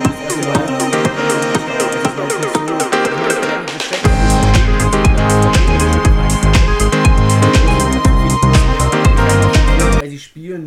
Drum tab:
CC |--------------------------------|--------------------------------|x-------------------------------|--------------------------------|
HH |x---o-x-x-x-o-x-x---o-x-x---o-x-|x---o-x-x-x-o-x-x---o-x---------|x---o-x-x---o-x-x-x-o-x-x-x-o-x-|x---o-x-x---o-x-x-x-o-x-x-x-o-x-|
CP |--------------------------------|--------------------------------|--------x---------------x-------|--------x---------------x-------|
SD |--------------------------------|--------------------------o-o-o-|--------------------------------|--------------------------------|
T2 |o---o---o---o---o---o---o---o---|o-o-o-o-o-o-o-o-oooooooo--------|--------------------------------|--------------------------------|
BD |o-------o-------o-------o-------|o-------o-------o-----o---------|o-------o-------o-------o-------|o-------o-------o-------o-------|

CC |--------------------------------|
HH |x---o-x-x---o-x-x-x-o-x-x-x-o-x-|
CP |--------x---------------x-------|
SD |--------------------------------|
T2 |--------------------------------|
BD |o-------o-------o-------o-------|